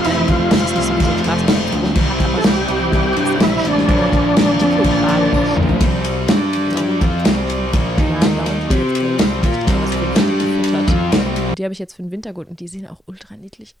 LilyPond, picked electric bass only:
\new Staff \with { instrumentName = "Picked electric bass" } { \clef bass \time 4/4 \key c \mixolydian \tempo 4 = 125 f,,8 f,,8 f,,8 c,8 f,,8 f,,8 f,,8 d,8 | c,4 c,8 c,8 c,8 g,8 bes,,8 a,,8 | bes,,8 bes,,8 bes,,8 f,8 bes,,8 bes,,8 bes,,8 bes,,8 | c,4 g,4. f,8 c,4 |
bes,,8 ees,4. c4 c,8 bes,8 | c,4 g,4. f,8 c,4 | }